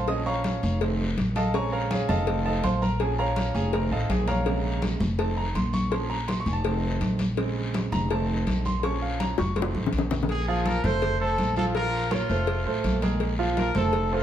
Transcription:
Already playing: upright bass A#1
0.08 grand piano F3 A#3 C#4 D#5 D#6, cowbell, high conga, long guiro
0.26 grand piano C#5 F5 A#5 C#6, high conga
0.44 cowbell, high conga, short guiro
0.63 upright bass F1, high conga, short guiro
0.81 grand piano D#3 A3 C4, cowbell, high conga, long guiro
0.99 high conga
1.17 upright bass A#1, cowbell, high conga, short guiro
1.36 grand piano A4 D#5 F5 A5, cowbell, high conga, short guiro
1.54 grand piano C#3 G#3 C4 C#5 G#5 A#5 C#6, cowbell, high conga, long guiro
1.72 grand piano A#4 C#5 F5 A#5, high conga
1.91 grand piano G#4 C#5 F5 G#5, cowbell, high conga, short guiro
2.09 upright bass F1, grand piano A4 D#5 F5 A5, high conga, low conga, short guiro
2.27 grand piano D#3 A3 C4, cowbell, high conga, long guiro
2.45 grand piano A4 D#5 F5 A5, high conga
2.63 upright bass A#1, grand piano C5 F5 A5 C6, cowbell, high conga, short guiro
2.82 grand piano A#4 A#5, high conga, short guiro
3.00 grand piano F3 A#3 C#4 G#4 G#5, cowbell, high conga, long guiro
3.19 grand piano A#4 C#5 F5 A#5, high conga
3.36 cowbell, high conga, short guiro
3.54 upright bass F1, grand piano G#4 G#5, short guiro
3.73 grand piano D#3 A3 C4 A#4 A#5, cowbell, high conga, long guiro
3.91 upright bass A1, grand piano A4 D#5 F5 A5, high conga
4.09 upright bass A#1, grand piano G#4 G#5, cowbell, high conga, short guiro
4.27 grand piano A#4 C#5 F5 A#5, cowbell, high conga, short guiro
4.45 grand piano C3 C#3 G#3, cowbell, high conga, long guiro
4.64 high conga
4.82 cowbell, high conga, short guiro
5.00 upright bass F1, high conga, low conga, short guiro
5.18 grand piano D#3 A3 C4 A5, cowbell, high conga, long guiro
5.37 grand piano A#5, high conga
5.55 upright bass A#1, grand piano C6, cowbell, high conga, short guiro
5.73 grand piano C#6, high conga, short guiro
5.91 grand piano F3 A#3 C#4 C6, cowbell, high conga, long guiro
6.10 grand piano A#5, high conga
6.28 grand piano C6, cowbell, high conga, short guiro
6.40 grand piano C#6
6.46 upright bass F1, grand piano G#5, high conga, short guiro
6.53 grand piano A5
6.64 grand piano D#3 A3 C4, cowbell, high conga, long guiro
6.84 high conga
7.00 upright bass A#1, cowbell, high conga, short guiro
7.19 cowbell, high conga, short guiro
7.37 grand piano C#3 G#3 C4, cowbell, high conga, long guiro
7.56 high conga
7.74 cowbell, high conga, short guiro
7.92 upright bass F1, grand piano A#5, high conga, low conga, short guiro
8.10 grand piano D#3 A3 C4 A5, cowbell, high conga, long guiro
8.29 high conga
8.47 upright bass A#1, cowbell, high conga, short guiro
8.65 grand piano C6, high conga, short guiro
8.80 grand piano F3 C6, cowbell, long guiro
8.84 grand piano A#3 C#4 C#6, high conga
9.02 grand piano F5, high conga
9.20 grand piano A#5, cowbell, high conga, short guiro
9.38 upright bass F1, grand piano C#6, high bongo, high conga, short guiro
9.56 grand piano D#3 A3 C4 C6, cowbell, high conga, long guiro
9.62 high bongo
9.75 upright bass A1, high conga
9.86 low bongo
9.92 upright bass A#1, cowbell, short guiro
9.98 low bongo
10.11 cowbell, low bongo, low conga, short guiro
10.23 low bongo
10.29 trumpet G#4, cowbell, high conga, long guiro
10.48 grand piano F3 F4 F5, trumpet G#4, high conga
10.66 trumpet A#4, cowbell, high conga, short guiro
10.84 upright bass F1, grand piano A3 A4 C5, trumpet C5, high conga, low conga, short guiro
11.02 cowbell, high conga, low conga, long guiro
11.20 grand piano A3 A4 C5, trumpet A4, high conga
11.38 upright bass A#1, cowbell, high conga, short guiro
11.56 grand piano F3 F4 F5, trumpet A4, high conga, short guiro
11.75 grand piano F3 F4 F5, trumpet A#4, cowbell, high conga, long guiro
11.93 high conga
12.11 grand piano A#3 A#4 C#5, trumpet F4, cowbell, high conga, short guiro
12.29 upright bass F1, grand piano A3 A4 C5, high conga, short guiro
12.47 cowbell, high conga, long guiro
12.66 upright bass A1, grand piano A3 A4 C5, high conga
12.84 upright bass A#1, cowbell, high conga, short guiro
13.02 grand piano G#3 G#4 A#4, cowbell, high conga, short guiro
13.20 cowbell, high conga, long guiro
13.39 grand piano F3 F4 F5, high conga
13.57 trumpet A#4, cowbell, high conga, short guiro
13.75 upright bass F1, grand piano A3 A4 C5, trumpet A4, high conga, low conga, short guiro
13.93 cowbell, high conga, long guiro
14.11 grand piano A3 A4 C5, trumpet F4, high conga

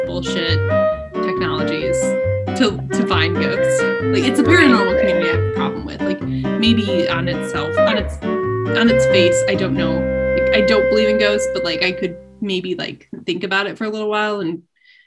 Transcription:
0.03 upright bass C2
0.25 nylon-string guitar G3 C4 D#4, clarinet A#4
0.48 upright bass G2
0.69 nylon-string guitar G3 C4 D#4, clarinet D#5
0.92 upright bass D2
1.14 nylon-string guitar F#3 A3 D4, clarinet F#4
1.36 upright bass A1
1.58 nylon-string guitar F#3 A3 D4, clarinet A#4
1.80 upright bass C2, clarinet C5
2.01 nylon-string guitar G3 C4 D#4
2.24 upright bass G2
2.47 nylon-string guitar G3 C4 F#4
2.67 upright bass C2
2.90 nylon-string guitar G3 C4 D#4, clarinet G4
3.12 upright bass G2
3.35 nylon-string guitar G3 C4 D#4, clarinet A#4
3.56 upright bass C2, clarinet C5
3.78 nylon-string guitar G3 C4 D#4, clarinet A#4
4.00 upright bass G#1, clarinet A4
4.22 nylon-string guitar G3 C4 F#4, clarinet G4
4.38 clarinet G4
4.44 upright bass G1, clarinet F#4
4.68 nylon-string guitar G3 A#3 D4
4.78 clarinet A#4
4.88 upright bass D2, clarinet C5
5.11 nylon-string guitar G3 A#3 D4
5.22 clarinet A#4
5.32 upright bass G1, clarinet A4
5.56 nylon-string guitar G3 A#3 C4
5.77 upright bass D2
5.99 nylon-string guitar G3 A#3 D4
6.21 upright bass C2
6.44 nylon-string guitar G3 C4 D#4, clarinet G4
6.65 upright bass G2
6.88 nylon-string guitar G3 C4 D#4, clarinet C5
7.10 upright bass C2
7.25 clarinet C5
7.32 nylon-string guitar G3 C4 D#4, clarinet A#4
7.54 upright bass G2
7.77 nylon-string guitar G3 C4 D#4, clarinet D#5
7.98 upright bass D2
8.22 nylon-string guitar F#3 A3 D4, clarinet F#4
8.43 upright bass A1
8.65 nylon-string guitar F#3 A3 D4, clarinet A#4
8.87 upright bass C2, clarinet C5
9.09 upright bass A1, nylon-string guitar G3 C4 D#4
9.31 upright bass A#1
9.54 upright bass C2, nylon-string guitar G3 C4 D#4
9.75 upright bass C2, nylon-string guitar G3 C4, clarinet C5
9.79 nylon-string guitar D#4

